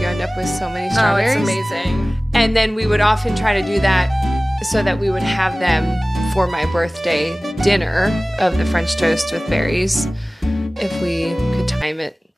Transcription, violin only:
0.00 0.32 D5 medium
0.30 0.80 F#5 medium
0.78 1.27 G5 loud
1.26 1.44 A5 medium
1.42 1.88 B5 medium
3.17 3.64 F#5 medium
3.63 4.09 E5 medium
4.09 4.59 G5 medium
4.58 4.73 A5 medium
5.07 5.57 G5 medium
5.56 6.03 F#5 medium
6.02 6.48 A5 medium
6.49 6.63 B5 medium
6.95 7.39 D5 medium
7.44 7.50 D5 medium
7.60 7.73 F#5 loud
7.91 8.40 E5 medium
8.38 8.57 C#5 medium
8.55 9.97 D5 loud
10.76 11.26 C#5 medium
11.25 11.71 B4 medium
11.72 11.82 D5 medium

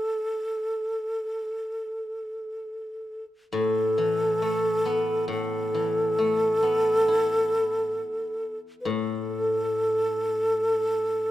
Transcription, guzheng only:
3.53 5.27 A2 medium
3.98 5.73 E3 soft
4.42 6.17 A3 soft
4.85 6.61 B3 soft
5.28 7.98 A2 medium
5.74 7.54 E3 soft
6.19 7.98 A3 soft
6.63 8.42 B3 soft
7.08 8.87 E4 soft
8.85 11.30 A2 medium

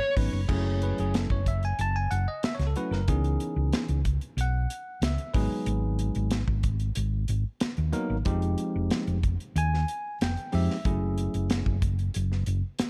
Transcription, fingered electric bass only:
0.17 0.32 G#1 medium
0.33 0.48 F#1 medium
0.49 0.91 F#1 medium
0.99 1.26 F#1 medium
1.30 1.72 F#1 medium
1.79 2.07 F#1 medium
2.11 2.25 F#1 medium
2.44 muted fingered electric bass stroke soft
2.59 2.73 C#2 medium
2.91 3.05 F#1 medium
3.08 3.36 C#2 medium
3.56 3.71 C#2 medium
3.89 4.17 C#2 medium
4.37 4.65 B1 loud
5.02 5.16 C#2 medium
5.35 5.49 G#1 medium
5.52 muted fingered electric bass stroke soft
5.67 6.09 G#1 loud
6.16 6.44 G#1 medium
6.48 6.89 G#1 medium
6.97 7.25 G#1 medium
7.29 7.43 G#1 medium
7.62 muted fingered electric bass stroke soft
7.78 7.92 D#2 medium
8.10 8.24 G#1 medium
8.26 8.54 F1 medium
8.76 8.89 F1 medium
9.08 9.35 F1 medium
9.56 9.83 D#2 loud
10.21 10.35 F1 medium
10.54 10.67 F2 medium
10.69 muted fingered electric bass stroke soft
10.85 11.27 F#1 medium
11.35 11.62 F#1 medium
11.66 12.08 F#1 medium
12.16 12.43 F#1 medium
12.47 12.61 F#1 medium
12.80 muted fingered electric bass stroke soft

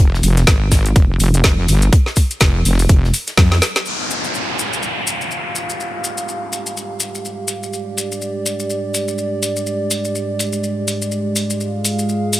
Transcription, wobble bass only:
0.00 0.22 F1 loud
0.23 0.46 F1 medium
0.47 0.94 G#1 medium
0.96 1.18 F1 loud
1.20 1.67 F1 loud
1.68 1.91 G1 medium
2.41 2.64 F1 loud
2.65 2.88 F1 loud
2.89 3.12 F1 loud
3.38 3.60 F2 medium

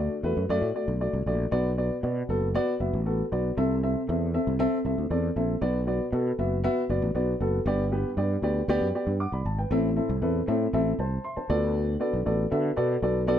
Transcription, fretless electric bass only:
0.23 0.33 E2 medium
0.37 0.46 F#2 medium
0.49 0.59 F#2 medium
0.62 0.71 A2 medium
0.88 1.06 B1 medium
1.13 1.23 C2 medium
1.26 1.45 A#1 medium
1.52 1.89 B1 loud
2.03 2.22 B2 medium
2.29 2.57 F#1 medium
2.80 2.90 F#1 medium
2.93 3.21 A1 medium
3.32 3.50 B1 medium
3.57 3.94 C2 loud
4.09 4.36 E2 loud
4.47 4.65 C2 medium
4.85 4.94 C2 medium
4.98 5.07 D2 medium
5.10 5.29 E2 medium
5.36 5.55 A#1 medium
5.62 5.99 B1 loud
6.12 6.31 B2 loud
6.39 6.66 F#1 medium
6.89 6.99 F#1 medium
7.02 7.11 A1 medium
7.15 7.34 B1 medium
7.40 7.59 F#1 medium
7.66 8.03 G1 loud
8.17 8.36 G2 medium
8.42 8.61 D2 medium
8.68 8.78 D2 medium
8.81 8.91 F#2 medium
9.07 9.25 G2 medium
9.32 9.42 C2 medium
9.45 9.64 G#1 medium
9.71 9.98 A1 loud
10.09 10.19 C2 medium
10.22 10.40 E2 loud
10.48 10.66 A2 loud
10.73 10.92 A1 loud
10.99 11.17 C2 medium
11.37 muted fretless electric bass stroke soft
11.50 11.96 D2 loud
12.13 12.23 B1 medium
12.27 12.45 A1 medium
12.52 12.70 D3 loud
12.77 12.96 B2 medium
13.02 13.39 B1 medium

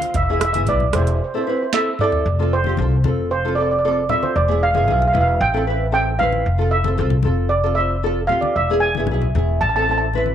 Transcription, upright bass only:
0.14 0.67 E1 medium
0.67 0.93 B1 medium
0.94 1.19 E1 medium
2.26 2.80 F1 medium
2.78 3.03 C2 loud
3.04 4.06 F1 medium
4.36 4.88 E1 medium
4.88 5.13 B1 medium
5.14 5.39 E1 medium
5.41 6.42 A1 loud
6.46 7.00 F1 medium
6.99 7.24 C2 loud
7.25 8.26 F1 medium
8.56 9.09 E1 medium
9.09 9.34 B1 loud
9.35 9.60 E1 medium
9.61 10.35 A1 loud

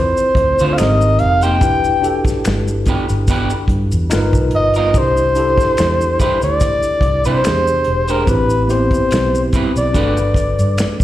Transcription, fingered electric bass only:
0.00 0.14 E2 medium
0.35 0.56 D2 medium
0.61 0.77 D3 loud
0.80 1.17 G#1 medium
1.21 1.62 F1 medium
1.62 2.22 E1 loud
2.46 2.83 G1 medium
3.10 3.47 G1 medium
3.68 3.90 G2 loud
3.93 4.10 E2 medium
4.12 4.32 G1 medium
4.33 4.51 B1 loud
4.54 4.91 G1 medium
4.95 5.55 C2 loud
5.79 6.16 E2 medium
6.43 6.81 D2 medium
7.01 7.23 C2 medium
7.26 7.47 C3 loud
7.45 7.83 E2 medium
7.87 8.25 E1 medium
8.28 8.88 A1 loud
9.12 9.50 B1 medium
9.76 9.93 B1 medium
9.95 10.33 G1 loud
10.35 10.56 G1 medium
10.59 10.76 G2 loud

